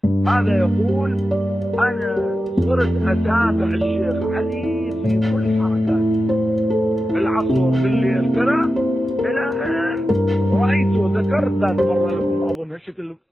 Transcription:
\new Staff \with { instrumentName = "Felt piano" } { \time 3/4 \key g \dorian \tempo 4 = 72 << { r2. | r2. | r2. | r2. |
bes'2 c''4 | } \\ { g,8 bes8 g'8 d''8 bes'8 g'8 | f,8 a8 e'8 d''8 a'8 e'8 | a,8 a8 e'8 c''8 a'8 e'8 | c8 bes8 e'8 c''8 bes'8 e'8 |
g,8 g8 g'8 d'8 g'8 d'8 | } >> }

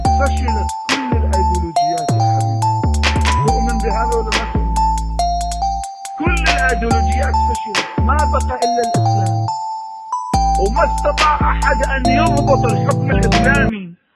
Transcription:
<<
  \new Staff \with { instrumentName = "Synth bell" } { \time 4/4 \key d \dorian \tempo 4 = 140 g''4 a''2 a''8 r8 | f''4 g''4 a''4. b''8 | g''4 a''2 a''8 r8 | f''4 g''2 f''4 |
g''4 a''2 a''8 r8 | f''4 g''4 a''4. b''8 | g''4 a''2 a''8 r8 | f''4 g''2 f''4 | }
  \new Staff \with { instrumentName = "Tine electric piano" } { \clef bass \time 4/4 \key d \dorian r1 | r1 | r1 | r1 |
r1 | r1 | r1 | a,8 c4 e4 g8 a,8 a8 | }
  \new Staff \with { instrumentName = "808-style bass" } { \clef bass \time 4/4 \key d \dorian d,4. r4 d,4~ d,16 r16 | r8. a,4.~ a,16 d,8. d,8 d16 | a,,2~ a,,8 a,,4.~ | a,,4. r4 a,,4. |
d,4. r4 d,4~ d,16 r16 | r8. a,4~ a,16 r2 | a,,2~ a,,8 a,,4.~ | a,,4. r4 a,,4. | }
  \new DrumStaff \with { instrumentName = "Drums" } \drummode { \time 4/4 hh8 hh16 hh16 r8 hh8 <hc hh>4 hh8 hh8 | hh8 hh16 hh16 r8 hh8 hh8. hh16 hc16 hh32 hh32 <hc hh>32 hh16. | hh8 hh16 hh16 r8 hh8 <hc hh>4 hh8 hh8 | hh8 hh16 hh16 r8 hh8 hh8. hh16 hc16 hh16 hh8 |
hh8 hh16 hh16 r8 hh8 <hc hh>4 hh8 hh8 | hh8 hh16 hh16 r8 hh8 r4 r4 | hh8 hh16 hh16 r8 hh8 <hc hh>4 hh8 hh8 | hh8 hh16 hh16 r8 hh8 hh8. hh16 hc16 hh16 hh8 | }
>>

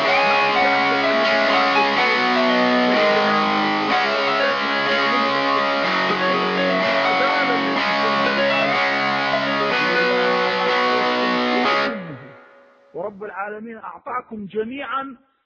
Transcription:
<<
  \new Staff \with { instrumentName = "Lead electric guitar" } { \time 4/4 \key cis \minor \tempo 4 = 124 gis''4 fis''4 e''4 fis''8 gis''8 | fis''8. e''16 dis''2~ dis''8 r8 | fis''16 e''16 cis''16 e''16 cis''16 b'16 gis'4 r4. | r8 gis'16 cis''16 gis'8 cis''16 e''8. fis''4.~ |
fis''8 r8 b'16 cis''16 e''16 fis''4. e''16 cis''16 gis'16 | b'8 b'2. r8 | r1 | }
  \new Staff \with { instrumentName = "Distorted electric guitar" } { \clef bass \time 4/4 \key cis \minor <cis gis cis'>2~ <cis gis cis'>8 <cis gis cis'>8 <cis gis cis'>4 | <b, fis b>2 <gis, dis gis>2 | <cis gis cis'>2 <cis gis cis'>2 | <fis, cis fis>2 <fis, cis fis>2 |
<cis gis cis'>2 <cis gis cis'>2 | <b, fis b>2 <b, fis b>2 | <cis gis cis'>8 r2. r8 | }
>>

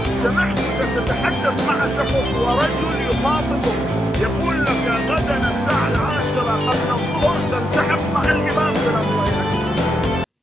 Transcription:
<<
  \new Staff \with { instrumentName = "Lead electric guitar" } { \time 4/4 \key c \major \tempo 4 = 117 g'8 r8 d'''16 c'''16 bes''16 g''2 d''16~ | d''16 c''8 bes'16 c''8 g'4 r4. | r4 d'''16 c'''16 bes''16 g''2 d''16~ | d''16 d''8 bes'16 d''8 g'4 r4. |
r8 e''4 b'8 d''8 b'16 a'8. a'8 | }
  \new Staff \with { instrumentName = "Grand piano" } { \time 4/4 \key c \major r1 | r1 | r1 | <d' g' b'>4 <d' g' b'>4 <d' g' b'>4 <d' g' b'>4 |
<d' g' b'>4 <d' g' b'>4 <d' g' a'>4 <d' g' b'>8 <f' a' c''>8 | }
  \new Staff \with { instrumentName = "Overdriven electric guitar" } { \clef bass \time 4/4 \key c \major <c g>8 <c g>8 <c a>8 <c a>8 <c bes>8 <c bes>8 <c a>8 <c a>8 | <c g>8 <c g>8 <c a>8 <c a>8 <c bes>8 <c bes>8 <c a>8 <c a>8 | <c g>8 <c g>8 <c a>8 <c a>8 <c bes>8 <c bes>8 <c a>8 <g, d>8 | <g, d>8 <g, d>8 <g, e>8 <g, e>8 <g, f>8 <g, f>8 <g, e>8 <g, e>8 |
<g, d>8 <g, d>8 <g, e>8 <g, e>8 <g, f>8 <g, f>8 <g, e>8 <f, c>8 | }
  \new Staff \with { instrumentName = "Overdriven electric guitar" } { \clef bass \time 4/4 \key c \major <c g>8 <c g>8 <c a>8 <c a>8 <c bes>8 <c bes>8 <c a>8 <c a>8 | <c g>8 <c g>8 <c a>8 <c a>8 <c bes>8 <c bes>8 <c a>8 <c a>8 | <c g>8 <c g>8 <c a>8 <c a>8 <c bes>8 <c bes>8 <c a>8 <g, d>8 | <g, d>8 <g, d>8 <g, e>8 <g, e>8 <g, f>8 <g, f>8 <g, e>8 <g, e>8 |
<g, d>8 <g, d>8 <g, e>8 <g, e>8 <g, f>8 <g, f>8 <g, e>8 <f, c>8 | }
  \new Staff \with { instrumentName = "Fingered electric bass" } { \clef bass \time 4/4 \key c \major c,8 c,8 c,4 c,8 g,8 g,8 c,8 | c,8 c,8 c,4 c,8 c,8 c,8 a,,8 | c,8 c,8 c,4 c,8 g,8 a,,8 g,,8 | g,,8 g,,8 g,,4 g,,8 g,,8 g,,8 f,,8 |
g,,8 g,,8 g,,4 g,,8 d,8 e,,8 f,,8 | }
  \new DrumStaff \with { instrumentName = "Drums" } \drummode { \time 4/4 <hh bd>8 hh8 <hh sn tamb>8 hh8 <hh bd>8 <hh sn>8 <hh sn tamb>8 hh8 | <hh bd>8 hh8 <hh sn tamb>8 hh8 <hh bd>8 hh8 <hh sn tamb>8 hh8 | <hh bd>8 hh8 <hh sn tamb>8 hh8 <hh bd>8 <hh bd sn>8 <hh sn tamb>8 <hh bd>8 | hh8 hh8 <hh sn tamb>8 hh8 <hh bd>8 hh8 <hh sn tamb>8 hh8 |
<hh bd>8 hh8 <hh sn tamb>8 hh8 <hh bd>8 hh8 <hh sn tamb>8 <hh bd>8 | }
>>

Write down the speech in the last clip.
سمعتك تتحدث مع شخص ورجل يخاطبك. يقول لك غدا الساعة العاشرة قبل الظهر تلتحق مع الإمام. سلام الله عليه.